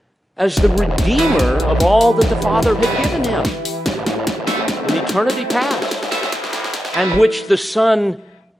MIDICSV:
0, 0, Header, 1, 6, 480
1, 0, Start_track
1, 0, Key_signature, 1, "minor"
1, 0, Tempo, 410959
1, 667, Time_signature, 4, 2, 24, 8
1, 9947, End_track
2, 0, Start_track
2, 0, Title_t, "Distorted electric guitar"
2, 0, Program_c, 0, 30
2, 1385, Note_on_c, 0, 64, 72
2, 1390, Note_on_c, 0, 71, 83
2, 1394, Note_on_c, 0, 55, 67
2, 1522, Note_off_c, 0, 55, 0
2, 1522, Note_off_c, 0, 64, 0
2, 1522, Note_off_c, 0, 71, 0
2, 3304, Note_on_c, 0, 64, 83
2, 3310, Note_on_c, 0, 71, 90
2, 3314, Note_on_c, 0, 55, 79
2, 3509, Note_off_c, 0, 55, 0
2, 3510, Note_off_c, 0, 64, 0
2, 3510, Note_off_c, 0, 71, 0
2, 5223, Note_on_c, 0, 76, 94
2, 5230, Note_on_c, 0, 69, 71
2, 5235, Note_on_c, 0, 60, 70
2, 5362, Note_off_c, 0, 60, 0
2, 5362, Note_off_c, 0, 69, 0
2, 5362, Note_off_c, 0, 76, 0
2, 7144, Note_on_c, 0, 76, 96
2, 7149, Note_on_c, 0, 69, 77
2, 7154, Note_on_c, 0, 60, 80
2, 7349, Note_off_c, 0, 60, 0
2, 7350, Note_off_c, 0, 69, 0
2, 7350, Note_off_c, 0, 76, 0
2, 8103, Note_on_c, 0, 64, 79
2, 8109, Note_on_c, 0, 71, 91
2, 8114, Note_on_c, 0, 55, 70
2, 8290, Note_off_c, 0, 55, 0
2, 8290, Note_off_c, 0, 64, 0
2, 8290, Note_off_c, 0, 71, 0
2, 9947, End_track
3, 0, Start_track
3, 0, Title_t, "Analog synth pad"
3, 0, Program_c, 1, 89
3, 666, Note_on_c, 1, 52, 77
3, 666, Note_on_c, 1, 67, 71
3, 666, Note_on_c, 1, 71, 86
3, 667, Note_on_c, 1, 64, 68
3, 4468, Note_off_c, 1, 52, 0
3, 4468, Note_off_c, 1, 67, 0
3, 4468, Note_off_c, 1, 71, 0
3, 4507, Note_on_c, 1, 57, 78
3, 4507, Note_on_c, 1, 60, 72
3, 8060, Note_off_c, 1, 64, 0
3, 8071, Note_off_c, 1, 57, 0
3, 8071, Note_off_c, 1, 60, 0
3, 9947, End_track
4, 0, Start_track
4, 0, Title_t, "Detuned saw bass"
4, 0, Program_c, 2, 39
4, 7387, Note_on_c, 2, 33, 95
4, 7850, Note_off_c, 2, 33, 0
4, 9947, End_track
5, 0, Start_track
5, 0, Title_t, "Wobble bass"
5, 0, Program_c, 3, 39
5, 668, Note_on_c, 3, 28, 94
5, 1130, Note_off_c, 3, 28, 0
5, 1147, Note_on_c, 3, 28, 97
5, 1610, Note_off_c, 3, 28, 0
5, 1627, Note_on_c, 3, 35, 101
5, 2090, Note_off_c, 3, 35, 0
5, 2587, Note_on_c, 3, 28, 97
5, 3050, Note_off_c, 3, 28, 0
5, 3067, Note_on_c, 3, 28, 97
5, 3530, Note_off_c, 3, 28, 0
5, 3547, Note_on_c, 3, 35, 102
5, 4010, Note_off_c, 3, 35, 0
5, 4507, Note_on_c, 3, 33, 101
5, 4970, Note_off_c, 3, 33, 0
5, 4987, Note_on_c, 3, 33, 98
5, 5450, Note_off_c, 3, 33, 0
5, 5467, Note_on_c, 3, 28, 102
5, 5930, Note_off_c, 3, 28, 0
5, 6427, Note_on_c, 3, 33, 103
5, 6890, Note_off_c, 3, 33, 0
5, 6907, Note_on_c, 3, 33, 98
5, 7370, Note_off_c, 3, 33, 0
5, 7867, Note_on_c, 3, 31, 101
5, 8090, Note_off_c, 3, 31, 0
5, 8107, Note_on_c, 3, 28, 98
5, 8330, Note_off_c, 3, 28, 0
5, 9947, End_track
6, 0, Start_track
6, 0, Title_t, "Drums"
6, 667, Note_on_c, 9, 36, 98
6, 667, Note_on_c, 9, 38, 47
6, 667, Note_on_c, 9, 42, 77
6, 784, Note_off_c, 9, 36, 0
6, 784, Note_off_c, 9, 38, 0
6, 784, Note_off_c, 9, 42, 0
6, 907, Note_on_c, 9, 42, 51
6, 1024, Note_off_c, 9, 42, 0
6, 1147, Note_on_c, 9, 36, 95
6, 1147, Note_on_c, 9, 38, 51
6, 1147, Note_on_c, 9, 42, 81
6, 1264, Note_off_c, 9, 36, 0
6, 1264, Note_off_c, 9, 38, 0
6, 1264, Note_off_c, 9, 42, 0
6, 1387, Note_on_c, 9, 46, 67
6, 1504, Note_off_c, 9, 46, 0
6, 1627, Note_on_c, 9, 36, 99
6, 1627, Note_on_c, 9, 38, 55
6, 1627, Note_on_c, 9, 42, 83
6, 1743, Note_off_c, 9, 36, 0
6, 1743, Note_off_c, 9, 38, 0
6, 1743, Note_off_c, 9, 42, 0
6, 1867, Note_on_c, 9, 42, 56
6, 1984, Note_off_c, 9, 42, 0
6, 2106, Note_on_c, 9, 38, 55
6, 2106, Note_on_c, 9, 42, 85
6, 2107, Note_on_c, 9, 36, 99
6, 2223, Note_off_c, 9, 38, 0
6, 2223, Note_off_c, 9, 42, 0
6, 2224, Note_off_c, 9, 36, 0
6, 2346, Note_on_c, 9, 46, 93
6, 2463, Note_off_c, 9, 46, 0
6, 2586, Note_on_c, 9, 38, 58
6, 2586, Note_on_c, 9, 42, 81
6, 2587, Note_on_c, 9, 36, 99
6, 2703, Note_off_c, 9, 36, 0
6, 2703, Note_off_c, 9, 38, 0
6, 2703, Note_off_c, 9, 42, 0
6, 2826, Note_on_c, 9, 42, 56
6, 2943, Note_off_c, 9, 42, 0
6, 3066, Note_on_c, 9, 38, 61
6, 3066, Note_on_c, 9, 42, 84
6, 3067, Note_on_c, 9, 36, 100
6, 3183, Note_off_c, 9, 38, 0
6, 3183, Note_off_c, 9, 42, 0
6, 3184, Note_off_c, 9, 36, 0
6, 3307, Note_on_c, 9, 46, 65
6, 3423, Note_off_c, 9, 46, 0
6, 3547, Note_on_c, 9, 36, 98
6, 3547, Note_on_c, 9, 38, 68
6, 3547, Note_on_c, 9, 42, 85
6, 3664, Note_off_c, 9, 36, 0
6, 3664, Note_off_c, 9, 38, 0
6, 3664, Note_off_c, 9, 42, 0
6, 3787, Note_on_c, 9, 42, 58
6, 3904, Note_off_c, 9, 42, 0
6, 4027, Note_on_c, 9, 36, 97
6, 4027, Note_on_c, 9, 38, 72
6, 4027, Note_on_c, 9, 42, 86
6, 4144, Note_off_c, 9, 36, 0
6, 4144, Note_off_c, 9, 38, 0
6, 4144, Note_off_c, 9, 42, 0
6, 4267, Note_on_c, 9, 46, 95
6, 4383, Note_off_c, 9, 46, 0
6, 4507, Note_on_c, 9, 36, 98
6, 4507, Note_on_c, 9, 38, 72
6, 4507, Note_on_c, 9, 42, 78
6, 4623, Note_off_c, 9, 38, 0
6, 4623, Note_off_c, 9, 42, 0
6, 4624, Note_off_c, 9, 36, 0
6, 4747, Note_on_c, 9, 38, 73
6, 4747, Note_on_c, 9, 42, 55
6, 4864, Note_off_c, 9, 38, 0
6, 4864, Note_off_c, 9, 42, 0
6, 4987, Note_on_c, 9, 36, 101
6, 4987, Note_on_c, 9, 38, 82
6, 4987, Note_on_c, 9, 42, 85
6, 5103, Note_off_c, 9, 38, 0
6, 5103, Note_off_c, 9, 42, 0
6, 5104, Note_off_c, 9, 36, 0
6, 5227, Note_on_c, 9, 38, 82
6, 5227, Note_on_c, 9, 46, 65
6, 5343, Note_off_c, 9, 38, 0
6, 5343, Note_off_c, 9, 46, 0
6, 5467, Note_on_c, 9, 36, 100
6, 5467, Note_on_c, 9, 38, 83
6, 5467, Note_on_c, 9, 42, 84
6, 5584, Note_off_c, 9, 36, 0
6, 5584, Note_off_c, 9, 38, 0
6, 5584, Note_off_c, 9, 42, 0
6, 5707, Note_on_c, 9, 38, 87
6, 5707, Note_on_c, 9, 42, 55
6, 5824, Note_off_c, 9, 38, 0
6, 5824, Note_off_c, 9, 42, 0
6, 5947, Note_on_c, 9, 36, 98
6, 5947, Note_on_c, 9, 38, 87
6, 5947, Note_on_c, 9, 42, 83
6, 6064, Note_off_c, 9, 36, 0
6, 6064, Note_off_c, 9, 38, 0
6, 6064, Note_off_c, 9, 42, 0
6, 6187, Note_on_c, 9, 38, 90
6, 6187, Note_on_c, 9, 46, 91
6, 6304, Note_off_c, 9, 38, 0
6, 6304, Note_off_c, 9, 46, 0
6, 6427, Note_on_c, 9, 36, 100
6, 6427, Note_on_c, 9, 38, 94
6, 6427, Note_on_c, 9, 42, 76
6, 6544, Note_off_c, 9, 36, 0
6, 6544, Note_off_c, 9, 38, 0
6, 6544, Note_off_c, 9, 42, 0
6, 6559, Note_on_c, 9, 38, 83
6, 6667, Note_off_c, 9, 38, 0
6, 6667, Note_on_c, 9, 38, 97
6, 6667, Note_on_c, 9, 42, 52
6, 6784, Note_off_c, 9, 38, 0
6, 6784, Note_off_c, 9, 42, 0
6, 6799, Note_on_c, 9, 38, 89
6, 6907, Note_off_c, 9, 38, 0
6, 6907, Note_on_c, 9, 36, 99
6, 6907, Note_on_c, 9, 38, 99
6, 6907, Note_on_c, 9, 42, 80
6, 7024, Note_off_c, 9, 36, 0
6, 7024, Note_off_c, 9, 38, 0
6, 7024, Note_off_c, 9, 42, 0
6, 7039, Note_on_c, 9, 38, 91
6, 7147, Note_off_c, 9, 38, 0
6, 7147, Note_on_c, 9, 38, 104
6, 7147, Note_on_c, 9, 46, 62
6, 7264, Note_off_c, 9, 38, 0
6, 7264, Note_off_c, 9, 46, 0
6, 7278, Note_on_c, 9, 38, 91
6, 7387, Note_off_c, 9, 38, 0
6, 7387, Note_on_c, 9, 36, 103
6, 7387, Note_on_c, 9, 38, 103
6, 7387, Note_on_c, 9, 42, 81
6, 7503, Note_off_c, 9, 38, 0
6, 7503, Note_off_c, 9, 42, 0
6, 7504, Note_off_c, 9, 36, 0
6, 7519, Note_on_c, 9, 38, 92
6, 7627, Note_off_c, 9, 38, 0
6, 7627, Note_on_c, 9, 38, 107
6, 7627, Note_on_c, 9, 42, 54
6, 7744, Note_off_c, 9, 38, 0
6, 7744, Note_off_c, 9, 42, 0
6, 7759, Note_on_c, 9, 38, 90
6, 7867, Note_on_c, 9, 36, 98
6, 7868, Note_off_c, 9, 38, 0
6, 7868, Note_on_c, 9, 38, 111
6, 7868, Note_on_c, 9, 42, 80
6, 7984, Note_off_c, 9, 36, 0
6, 7984, Note_off_c, 9, 38, 0
6, 7984, Note_off_c, 9, 42, 0
6, 7998, Note_on_c, 9, 38, 97
6, 8107, Note_on_c, 9, 36, 120
6, 8115, Note_off_c, 9, 38, 0
6, 8224, Note_off_c, 9, 36, 0
6, 9947, End_track
0, 0, End_of_file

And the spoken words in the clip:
as the Redeemer of all that the Father had given him in eternity past, and which the Son